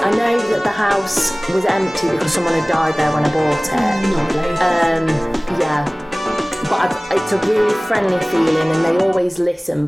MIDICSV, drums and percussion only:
0, 0, Header, 1, 2, 480
1, 0, Start_track
1, 0, Tempo, 521739
1, 1555, Time_signature, 4, 2, 24, 8
1, 8456, End_track
2, 0, Start_track
2, 0, Title_t, "Drums"
2, 1, Note_on_c, 9, 42, 38
2, 8, Note_on_c, 9, 82, 33
2, 93, Note_off_c, 9, 42, 0
2, 100, Note_off_c, 9, 82, 0
2, 114, Note_on_c, 9, 38, 113
2, 116, Note_on_c, 9, 36, 113
2, 117, Note_on_c, 9, 42, 64
2, 124, Note_on_c, 9, 82, 45
2, 206, Note_off_c, 9, 38, 0
2, 208, Note_off_c, 9, 36, 0
2, 209, Note_off_c, 9, 42, 0
2, 216, Note_off_c, 9, 82, 0
2, 240, Note_on_c, 9, 37, 76
2, 240, Note_on_c, 9, 42, 36
2, 247, Note_on_c, 9, 82, 29
2, 332, Note_off_c, 9, 37, 0
2, 332, Note_off_c, 9, 42, 0
2, 339, Note_off_c, 9, 82, 0
2, 352, Note_on_c, 9, 63, 60
2, 356, Note_on_c, 9, 46, 102
2, 363, Note_on_c, 9, 82, 80
2, 444, Note_off_c, 9, 63, 0
2, 448, Note_off_c, 9, 46, 0
2, 455, Note_off_c, 9, 82, 0
2, 481, Note_on_c, 9, 42, 37
2, 488, Note_on_c, 9, 82, 32
2, 573, Note_off_c, 9, 42, 0
2, 580, Note_off_c, 9, 82, 0
2, 595, Note_on_c, 9, 36, 127
2, 599, Note_on_c, 9, 42, 64
2, 606, Note_on_c, 9, 82, 41
2, 687, Note_off_c, 9, 36, 0
2, 691, Note_off_c, 9, 42, 0
2, 698, Note_off_c, 9, 82, 0
2, 722, Note_on_c, 9, 42, 40
2, 729, Note_on_c, 9, 82, 31
2, 814, Note_off_c, 9, 42, 0
2, 821, Note_off_c, 9, 82, 0
2, 836, Note_on_c, 9, 46, 105
2, 843, Note_on_c, 9, 82, 78
2, 928, Note_off_c, 9, 46, 0
2, 935, Note_off_c, 9, 82, 0
2, 958, Note_on_c, 9, 63, 64
2, 968, Note_on_c, 9, 82, 34
2, 1050, Note_off_c, 9, 63, 0
2, 1060, Note_off_c, 9, 82, 0
2, 1075, Note_on_c, 9, 36, 115
2, 1075, Note_on_c, 9, 38, 125
2, 1077, Note_on_c, 9, 42, 69
2, 1084, Note_on_c, 9, 82, 47
2, 1167, Note_off_c, 9, 36, 0
2, 1167, Note_off_c, 9, 38, 0
2, 1169, Note_off_c, 9, 42, 0
2, 1176, Note_off_c, 9, 82, 0
2, 1199, Note_on_c, 9, 42, 39
2, 1291, Note_off_c, 9, 42, 0
2, 1314, Note_on_c, 9, 37, 66
2, 1314, Note_on_c, 9, 46, 101
2, 1321, Note_on_c, 9, 82, 73
2, 1406, Note_off_c, 9, 37, 0
2, 1406, Note_off_c, 9, 46, 0
2, 1413, Note_off_c, 9, 82, 0
2, 1433, Note_on_c, 9, 63, 68
2, 1436, Note_on_c, 9, 42, 36
2, 1443, Note_on_c, 9, 82, 32
2, 1525, Note_off_c, 9, 63, 0
2, 1528, Note_off_c, 9, 42, 0
2, 1535, Note_off_c, 9, 82, 0
2, 1553, Note_on_c, 9, 42, 67
2, 1554, Note_on_c, 9, 36, 127
2, 1561, Note_on_c, 9, 82, 52
2, 1645, Note_off_c, 9, 42, 0
2, 1646, Note_off_c, 9, 36, 0
2, 1653, Note_off_c, 9, 82, 0
2, 1672, Note_on_c, 9, 64, 82
2, 1677, Note_on_c, 9, 42, 38
2, 1764, Note_off_c, 9, 64, 0
2, 1769, Note_off_c, 9, 42, 0
2, 1790, Note_on_c, 9, 63, 68
2, 1794, Note_on_c, 9, 37, 86
2, 1794, Note_on_c, 9, 46, 104
2, 1801, Note_on_c, 9, 82, 76
2, 1882, Note_off_c, 9, 63, 0
2, 1886, Note_off_c, 9, 37, 0
2, 1886, Note_off_c, 9, 46, 0
2, 1893, Note_off_c, 9, 82, 0
2, 1916, Note_on_c, 9, 42, 39
2, 1924, Note_on_c, 9, 82, 36
2, 2008, Note_off_c, 9, 42, 0
2, 2016, Note_off_c, 9, 82, 0
2, 2030, Note_on_c, 9, 38, 119
2, 2033, Note_on_c, 9, 42, 67
2, 2034, Note_on_c, 9, 36, 110
2, 2040, Note_on_c, 9, 82, 44
2, 2122, Note_off_c, 9, 38, 0
2, 2125, Note_off_c, 9, 42, 0
2, 2126, Note_off_c, 9, 36, 0
2, 2132, Note_off_c, 9, 82, 0
2, 2158, Note_on_c, 9, 37, 82
2, 2158, Note_on_c, 9, 42, 38
2, 2165, Note_on_c, 9, 82, 30
2, 2250, Note_off_c, 9, 37, 0
2, 2250, Note_off_c, 9, 42, 0
2, 2257, Note_off_c, 9, 82, 0
2, 2272, Note_on_c, 9, 63, 64
2, 2275, Note_on_c, 9, 46, 96
2, 2282, Note_on_c, 9, 82, 78
2, 2364, Note_off_c, 9, 63, 0
2, 2367, Note_off_c, 9, 46, 0
2, 2374, Note_off_c, 9, 82, 0
2, 2396, Note_on_c, 9, 42, 39
2, 2403, Note_on_c, 9, 82, 34
2, 2488, Note_off_c, 9, 42, 0
2, 2495, Note_off_c, 9, 82, 0
2, 2514, Note_on_c, 9, 36, 127
2, 2514, Note_on_c, 9, 42, 64
2, 2522, Note_on_c, 9, 82, 43
2, 2606, Note_off_c, 9, 36, 0
2, 2606, Note_off_c, 9, 42, 0
2, 2614, Note_off_c, 9, 82, 0
2, 2636, Note_on_c, 9, 42, 39
2, 2643, Note_on_c, 9, 82, 33
2, 2728, Note_off_c, 9, 42, 0
2, 2735, Note_off_c, 9, 82, 0
2, 2754, Note_on_c, 9, 46, 106
2, 2761, Note_on_c, 9, 82, 73
2, 2846, Note_off_c, 9, 46, 0
2, 2853, Note_off_c, 9, 82, 0
2, 2876, Note_on_c, 9, 42, 40
2, 2884, Note_on_c, 9, 82, 33
2, 2968, Note_off_c, 9, 42, 0
2, 2976, Note_off_c, 9, 82, 0
2, 2990, Note_on_c, 9, 38, 123
2, 2992, Note_on_c, 9, 42, 65
2, 2995, Note_on_c, 9, 36, 112
2, 2999, Note_on_c, 9, 82, 47
2, 3082, Note_off_c, 9, 38, 0
2, 3084, Note_off_c, 9, 42, 0
2, 3087, Note_off_c, 9, 36, 0
2, 3091, Note_off_c, 9, 82, 0
2, 3117, Note_on_c, 9, 42, 39
2, 3209, Note_off_c, 9, 42, 0
2, 3234, Note_on_c, 9, 46, 93
2, 3236, Note_on_c, 9, 64, 94
2, 3241, Note_on_c, 9, 82, 82
2, 3326, Note_off_c, 9, 46, 0
2, 3328, Note_off_c, 9, 64, 0
2, 3333, Note_off_c, 9, 82, 0
2, 3356, Note_on_c, 9, 42, 38
2, 3360, Note_on_c, 9, 63, 69
2, 3363, Note_on_c, 9, 82, 33
2, 3448, Note_off_c, 9, 42, 0
2, 3452, Note_off_c, 9, 63, 0
2, 3455, Note_off_c, 9, 82, 0
2, 3475, Note_on_c, 9, 42, 74
2, 3476, Note_on_c, 9, 36, 122
2, 3482, Note_on_c, 9, 82, 49
2, 3567, Note_off_c, 9, 42, 0
2, 3568, Note_off_c, 9, 36, 0
2, 3574, Note_off_c, 9, 82, 0
2, 3598, Note_on_c, 9, 42, 40
2, 3600, Note_on_c, 9, 64, 90
2, 3690, Note_off_c, 9, 42, 0
2, 3692, Note_off_c, 9, 64, 0
2, 3714, Note_on_c, 9, 46, 99
2, 3714, Note_on_c, 9, 63, 60
2, 3722, Note_on_c, 9, 82, 79
2, 3806, Note_off_c, 9, 46, 0
2, 3806, Note_off_c, 9, 63, 0
2, 3814, Note_off_c, 9, 82, 0
2, 3840, Note_on_c, 9, 42, 42
2, 3847, Note_on_c, 9, 82, 37
2, 3932, Note_off_c, 9, 42, 0
2, 3939, Note_off_c, 9, 82, 0
2, 3954, Note_on_c, 9, 38, 120
2, 3956, Note_on_c, 9, 36, 98
2, 3957, Note_on_c, 9, 42, 66
2, 3964, Note_on_c, 9, 82, 49
2, 4046, Note_off_c, 9, 38, 0
2, 4048, Note_off_c, 9, 36, 0
2, 4049, Note_off_c, 9, 42, 0
2, 4056, Note_off_c, 9, 82, 0
2, 4079, Note_on_c, 9, 37, 83
2, 4079, Note_on_c, 9, 42, 39
2, 4086, Note_on_c, 9, 82, 32
2, 4171, Note_off_c, 9, 37, 0
2, 4171, Note_off_c, 9, 42, 0
2, 4178, Note_off_c, 9, 82, 0
2, 4193, Note_on_c, 9, 63, 58
2, 4195, Note_on_c, 9, 46, 96
2, 4202, Note_on_c, 9, 82, 83
2, 4285, Note_off_c, 9, 63, 0
2, 4287, Note_off_c, 9, 46, 0
2, 4294, Note_off_c, 9, 82, 0
2, 4318, Note_on_c, 9, 42, 39
2, 4326, Note_on_c, 9, 82, 37
2, 4410, Note_off_c, 9, 42, 0
2, 4418, Note_off_c, 9, 82, 0
2, 4436, Note_on_c, 9, 42, 65
2, 4437, Note_on_c, 9, 36, 121
2, 4443, Note_on_c, 9, 82, 47
2, 4528, Note_off_c, 9, 42, 0
2, 4529, Note_off_c, 9, 36, 0
2, 4535, Note_off_c, 9, 82, 0
2, 4560, Note_on_c, 9, 42, 41
2, 4567, Note_on_c, 9, 82, 34
2, 4652, Note_off_c, 9, 42, 0
2, 4659, Note_off_c, 9, 82, 0
2, 4677, Note_on_c, 9, 46, 100
2, 4684, Note_on_c, 9, 82, 81
2, 4769, Note_off_c, 9, 46, 0
2, 4776, Note_off_c, 9, 82, 0
2, 4799, Note_on_c, 9, 42, 39
2, 4807, Note_on_c, 9, 82, 37
2, 4891, Note_off_c, 9, 42, 0
2, 4899, Note_off_c, 9, 82, 0
2, 4914, Note_on_c, 9, 38, 118
2, 4917, Note_on_c, 9, 36, 107
2, 4917, Note_on_c, 9, 42, 70
2, 4924, Note_on_c, 9, 82, 50
2, 5006, Note_off_c, 9, 38, 0
2, 5009, Note_off_c, 9, 36, 0
2, 5009, Note_off_c, 9, 42, 0
2, 5016, Note_off_c, 9, 82, 0
2, 5039, Note_on_c, 9, 42, 39
2, 5131, Note_off_c, 9, 42, 0
2, 5156, Note_on_c, 9, 37, 71
2, 5156, Note_on_c, 9, 46, 87
2, 5163, Note_on_c, 9, 82, 81
2, 5248, Note_off_c, 9, 37, 0
2, 5248, Note_off_c, 9, 46, 0
2, 5255, Note_off_c, 9, 82, 0
2, 5279, Note_on_c, 9, 63, 69
2, 5280, Note_on_c, 9, 42, 41
2, 5287, Note_on_c, 9, 82, 35
2, 5371, Note_off_c, 9, 63, 0
2, 5372, Note_off_c, 9, 42, 0
2, 5379, Note_off_c, 9, 82, 0
2, 5396, Note_on_c, 9, 36, 120
2, 5397, Note_on_c, 9, 42, 76
2, 5404, Note_on_c, 9, 82, 51
2, 5488, Note_off_c, 9, 36, 0
2, 5489, Note_off_c, 9, 42, 0
2, 5496, Note_off_c, 9, 82, 0
2, 5514, Note_on_c, 9, 64, 101
2, 5518, Note_on_c, 9, 42, 40
2, 5606, Note_off_c, 9, 64, 0
2, 5610, Note_off_c, 9, 42, 0
2, 5633, Note_on_c, 9, 63, 71
2, 5634, Note_on_c, 9, 37, 84
2, 5634, Note_on_c, 9, 46, 100
2, 5641, Note_on_c, 9, 82, 86
2, 5725, Note_off_c, 9, 63, 0
2, 5726, Note_off_c, 9, 37, 0
2, 5726, Note_off_c, 9, 46, 0
2, 5733, Note_off_c, 9, 82, 0
2, 5758, Note_on_c, 9, 42, 41
2, 5765, Note_on_c, 9, 82, 37
2, 5850, Note_off_c, 9, 42, 0
2, 5857, Note_off_c, 9, 82, 0
2, 5872, Note_on_c, 9, 38, 122
2, 5874, Note_on_c, 9, 42, 69
2, 5876, Note_on_c, 9, 36, 99
2, 5881, Note_on_c, 9, 82, 49
2, 5964, Note_off_c, 9, 38, 0
2, 5966, Note_off_c, 9, 42, 0
2, 5968, Note_off_c, 9, 36, 0
2, 5973, Note_off_c, 9, 82, 0
2, 5996, Note_on_c, 9, 37, 82
2, 5996, Note_on_c, 9, 42, 40
2, 6003, Note_on_c, 9, 82, 33
2, 6088, Note_off_c, 9, 37, 0
2, 6088, Note_off_c, 9, 42, 0
2, 6095, Note_off_c, 9, 82, 0
2, 6108, Note_on_c, 9, 63, 63
2, 6114, Note_on_c, 9, 46, 91
2, 6121, Note_on_c, 9, 82, 87
2, 6200, Note_off_c, 9, 63, 0
2, 6206, Note_off_c, 9, 46, 0
2, 6213, Note_off_c, 9, 82, 0
2, 6237, Note_on_c, 9, 42, 41
2, 6244, Note_on_c, 9, 82, 35
2, 6329, Note_off_c, 9, 42, 0
2, 6336, Note_off_c, 9, 82, 0
2, 6355, Note_on_c, 9, 36, 119
2, 6355, Note_on_c, 9, 42, 69
2, 6362, Note_on_c, 9, 82, 48
2, 6447, Note_off_c, 9, 36, 0
2, 6447, Note_off_c, 9, 42, 0
2, 6454, Note_off_c, 9, 82, 0
2, 6478, Note_on_c, 9, 42, 43
2, 6485, Note_on_c, 9, 82, 36
2, 6570, Note_off_c, 9, 42, 0
2, 6577, Note_off_c, 9, 82, 0
2, 6594, Note_on_c, 9, 46, 95
2, 6601, Note_on_c, 9, 82, 81
2, 6686, Note_off_c, 9, 46, 0
2, 6693, Note_off_c, 9, 82, 0
2, 6716, Note_on_c, 9, 42, 42
2, 6723, Note_on_c, 9, 82, 36
2, 6808, Note_off_c, 9, 42, 0
2, 6815, Note_off_c, 9, 82, 0
2, 6830, Note_on_c, 9, 38, 126
2, 6833, Note_on_c, 9, 42, 70
2, 6835, Note_on_c, 9, 36, 107
2, 6840, Note_on_c, 9, 82, 51
2, 6922, Note_off_c, 9, 38, 0
2, 6925, Note_off_c, 9, 42, 0
2, 6927, Note_off_c, 9, 36, 0
2, 6932, Note_off_c, 9, 82, 0
2, 6955, Note_on_c, 9, 42, 42
2, 7047, Note_off_c, 9, 42, 0
2, 7073, Note_on_c, 9, 46, 88
2, 7073, Note_on_c, 9, 64, 99
2, 7080, Note_on_c, 9, 82, 84
2, 7165, Note_off_c, 9, 46, 0
2, 7165, Note_off_c, 9, 64, 0
2, 7172, Note_off_c, 9, 82, 0
2, 7197, Note_on_c, 9, 42, 43
2, 7199, Note_on_c, 9, 63, 62
2, 7205, Note_on_c, 9, 82, 35
2, 7289, Note_off_c, 9, 42, 0
2, 7291, Note_off_c, 9, 63, 0
2, 7297, Note_off_c, 9, 82, 0
2, 7314, Note_on_c, 9, 42, 74
2, 7315, Note_on_c, 9, 36, 123
2, 7321, Note_on_c, 9, 82, 52
2, 7406, Note_off_c, 9, 42, 0
2, 7407, Note_off_c, 9, 36, 0
2, 7413, Note_off_c, 9, 82, 0
2, 7437, Note_on_c, 9, 38, 38
2, 7438, Note_on_c, 9, 64, 103
2, 7439, Note_on_c, 9, 42, 42
2, 7446, Note_on_c, 9, 82, 30
2, 7529, Note_off_c, 9, 38, 0
2, 7530, Note_off_c, 9, 64, 0
2, 7531, Note_off_c, 9, 42, 0
2, 7538, Note_off_c, 9, 82, 0
2, 7553, Note_on_c, 9, 63, 66
2, 7556, Note_on_c, 9, 46, 96
2, 7564, Note_on_c, 9, 82, 80
2, 7645, Note_off_c, 9, 63, 0
2, 7648, Note_off_c, 9, 46, 0
2, 7656, Note_off_c, 9, 82, 0
2, 7680, Note_on_c, 9, 42, 43
2, 7687, Note_on_c, 9, 82, 34
2, 7772, Note_off_c, 9, 42, 0
2, 7779, Note_off_c, 9, 82, 0
2, 7794, Note_on_c, 9, 38, 121
2, 7795, Note_on_c, 9, 36, 102
2, 7797, Note_on_c, 9, 42, 71
2, 7804, Note_on_c, 9, 82, 49
2, 7886, Note_off_c, 9, 38, 0
2, 7887, Note_off_c, 9, 36, 0
2, 7889, Note_off_c, 9, 42, 0
2, 7896, Note_off_c, 9, 82, 0
2, 7920, Note_on_c, 9, 37, 73
2, 7920, Note_on_c, 9, 42, 42
2, 7927, Note_on_c, 9, 82, 31
2, 8012, Note_off_c, 9, 37, 0
2, 8012, Note_off_c, 9, 42, 0
2, 8019, Note_off_c, 9, 82, 0
2, 8027, Note_on_c, 9, 63, 62
2, 8037, Note_on_c, 9, 46, 91
2, 8044, Note_on_c, 9, 82, 80
2, 8119, Note_off_c, 9, 63, 0
2, 8129, Note_off_c, 9, 46, 0
2, 8136, Note_off_c, 9, 82, 0
2, 8159, Note_on_c, 9, 42, 42
2, 8166, Note_on_c, 9, 82, 35
2, 8251, Note_off_c, 9, 42, 0
2, 8258, Note_off_c, 9, 82, 0
2, 8275, Note_on_c, 9, 36, 121
2, 8277, Note_on_c, 9, 42, 67
2, 8284, Note_on_c, 9, 82, 46
2, 8367, Note_off_c, 9, 36, 0
2, 8369, Note_off_c, 9, 42, 0
2, 8376, Note_off_c, 9, 82, 0
2, 8399, Note_on_c, 9, 42, 46
2, 8406, Note_on_c, 9, 82, 34
2, 8456, Note_off_c, 9, 42, 0
2, 8456, Note_off_c, 9, 82, 0
2, 8456, End_track
0, 0, End_of_file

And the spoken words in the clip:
I know that the house was empty because someone had died there when I bought it. An old lady. Um, yeah, but I've it's a really friendly feeling, and they always listen.